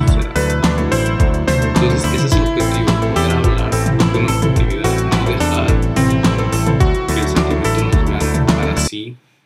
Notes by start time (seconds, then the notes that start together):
Already playing: D3 F#3 E4
0.08 D2 B2 F#3, kick, closed hi-hat
0.22 closed hi-hat
0.36 D2 F#3 A3 D4 E4 A4 B4, open hi-hat
0.50 closed hi-hat
0.64 D2 D4, snare, clap, closed hi-hat
0.78 F#3 A3 D4 E4 A4, closed hi-hat
0.92 A1 E4 C5, open hi-hat
1.06 closed hi-hat
1.20 D2 F#3 A3 D4 E4 A4, kick, closed hi-hat
1.34 closed hi-hat
1.48 D2 A3 C5, snare, mid tom, open hi-hat
1.62 F#3 A3 D4 E4 A4, closed hi-hat
1.76 D2 D4, snare, clap, closed hi-hat
1.90 F#3 A3 D4 E4 A4, closed hi-hat
2.04 D2 E4, open hi-hat
2.18 closed hi-hat, mid tom
2.32 A1 C3 E3 A3 E4, kick, closed hi-hat
2.46 closed hi-hat
2.60 A1 C4 E4 A4, open hi-hat
2.74 closed hi-hat
2.88 A1 E4, snare, clap, closed hi-hat
3.02 C4 E4 A4, closed hi-hat
3.16 E2 G4 A4, open hi-hat
3.30 closed hi-hat
3.44 A1 A3 C4 E4 A4, kick, closed hi-hat
3.58 closed hi-hat
3.72 A1 C4 E4 A4, open hi-hat
3.86 closed hi-hat, mid tom
4.00 A1 E4, snare, clap, closed hi-hat
4.14 C4 E4 A4, closed hi-hat
4.28 A1 A4, open hi-hat
4.42 C4 E4 A4, closed hi-hat, mid tom
4.56 A1 G3 A3, kick, closed hi-hat
4.70 closed hi-hat
4.84 A1 C4 E4 F#4 A4, open hi-hat
4.98 closed hi-hat
5.12 A1 E4, snare, clap, closed hi-hat
5.26 C4 E4 A4, closed hi-hat
5.40 E2 D4 A4, open hi-hat
5.54 closed hi-hat
5.68 A1 A3 C4 E4 A4, kick, closed hi-hat
5.82 closed hi-hat
5.96 A1 C4 E4 A4, mid tom, open hi-hat
6.10 closed hi-hat
6.24 A1 E4, snare, clap, closed hi-hat
6.38 C4 E4 A4, closed hi-hat
6.52 A1 A4, open hi-hat
6.66 C4 E4 A4, closed hi-hat, mid tom
6.80 D2 D3 F#3 A3 F#4, kick, closed hi-hat
6.95 closed hi-hat
7.08 D2 F#3 A3 D4 E4 A4, open hi-hat
7.23 closed hi-hat
7.36 D2 D4, snare, clap, closed hi-hat
7.50 F#3 A3 D4 E4 A4, closed hi-hat
7.64 A1 E4 A4, open hi-hat
7.78 closed hi-hat
7.92 D2 F#3 A3 D4 E4 A4, kick, closed hi-hat
8.06 closed hi-hat
8.20 D2 F#3 A3 D4 E4 A4, open hi-hat
8.35 closed hi-hat, mid tom
8.49 D2 D4, snare, clap, closed hi-hat
8.63 F#3 A3 D4 E4 A4, closed hi-hat
8.77 D2 E4, open hi-hat